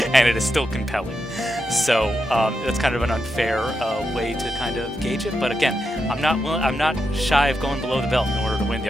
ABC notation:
X:1
M:3/4
L:1/8
Q:"Swing" 1/4=182
K:Cm
V:1 name="Violin"
c4 z2 | d2 f g2 f | e d c3 z | d2 f g2 f |
g f g3 z | d2 f g2 f | =e d c3 z | d =B c d2 e |
f g4 z |]
V:2 name="Steel-string acoustic guitar"
[C,G,CEG] z [C,G,CEG] [CEG] [C,G,CEG] [CEG] | [C,F,B,DB] z [C,F,B,DB] [B,DB] [C,F,B,DB] [B,DB] | [C,G,B,EG] z [C,G,B,EG] [B,EG] [C,G,B,EG] [B,EG] | [D,F,CDA] z [D,F,CDA] [CDA] [D,F,CDA] [CDA] |
[D,F,=B,DG] z [D,F,B,DG] [B,DG] [D,F,B,DG] [B,DG] | [F,A,DFB] z [F,A,DFB] [DFB] [F,A,DFB] [DFB] | [D,=A,C^F=A] z [D,A,CFA] [CFA] [D,A,CFA] [CFA] | [D,G,=B,DG] z [D,G,B,DG] [B,DG] [D,G,B,DG] [B,DG] |
[C,G,B,EG] z [C,G,B,EG] [B,EG] [C,G,B,EG] [B,EG] |]
V:3 name="Steel-string acoustic guitar"
[C,G,CEG] z [C,G,CEG] z [C,G,CEG] z | [C,F,B,DB] z [C,F,B,DB] z [C,F,B,DB] z | [C,G,B,EG] z [C,G,B,EG] z [C,G,B,EG] z | [D,F,CDA] z [D,F,CDA] z [D,F,CDA] z |
[D,F,=B,DG] z [D,F,B,DG] z [D,F,B,DG] z | [F,A,DFB] z [F,A,DFB] z [F,A,DFB] z | [D,=A,C^F=A] z [D,A,CFA] z [D,A,CFA] z | [D,G,=B,DG] z [D,G,B,DG] z [D,G,B,DG] z |
[C,G,B,EG] z [C,G,B,EG] z [C,G,B,EG] z |]
V:4 name="Upright bass" clef=bass
C,,6 | B,,,6 | C,,2 B,,,2 C,,2 | D,,6 |
G,,,6 | B,,,6 | =A,,,2 =B,,,2 A,,,2 | G,,,6 |
C,,6 |]